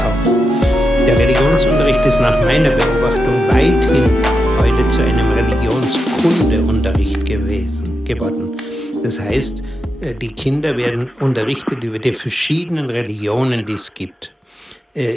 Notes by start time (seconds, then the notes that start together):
Already playing: F#1 C#3 E3 A3 C#4 E4 E5 G#5
0.25 D#3 A#3 C#4 F4 F#4 F5
0.50 G#5
0.62 D#1 C#5, kick, closed hi-hat
0.73 A#5
0.98 A#3 C#4 F4 F#4
1.17 D#1, kick
1.35 clap, closed hi-hat
1.71 D#5, closed hi-hat
2.07 closed hi-hat
2.43 C5
2.79 A#4, clap, closed hi-hat
3.15 G4
3.51 A1 E3 G3 A3 B3 C4 E4 G4, kick, closed hi-hat
3.87 C2 B3 C4 E4 G4 B4
4.06 A1 A4, kick
4.23 A5, clap, closed hi-hat
4.46 C6
4.60 A1 G4, kick, closed hi-hat
4.69 D6, closed hi-hat
4.78 closed hi-hat
4.87 closed hi-hat
4.96 closed hi-hat
5.33 B1
5.52 cross-stick
5.69 snare, closed hi-hat
5.83 snare
5.95 snare
6.07 snare
6.19 snare
6.31 snare
6.40 C2 A#3 D4 D#4 G4, kick, closed hi-hat
6.95 C2, kick
7.14 finger snap, closed hi-hat
7.49 closed hi-hat
7.68 D2
7.85 closed hi-hat
7.95 C2
8.21 A#3 D4 D#4 A#4
8.57 finger snap, closed hi-hat
8.93 A#3 D4 D#4 G4
9.30 F#1 G#3 C#4 E4 G#4, kick
9.36 A3
9.84 F#1, kick
10.03 finger snap
10.38 F#1, kick
11.10 A3 C#4 E4 G4
11.19 G#4
11.47 A4 F#5, finger snap
11.83 G#4 E5
12.02 E4 C#5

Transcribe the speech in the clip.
auf. Der Religionsunterricht ist nach meiner Beobachtung weithin heute zu einem Religionskundeunterricht gewesen, geworden. Das heißt, äh, die Kinder werden unterrichtet über die verschiedenen Religionen, die es gibt. Äh,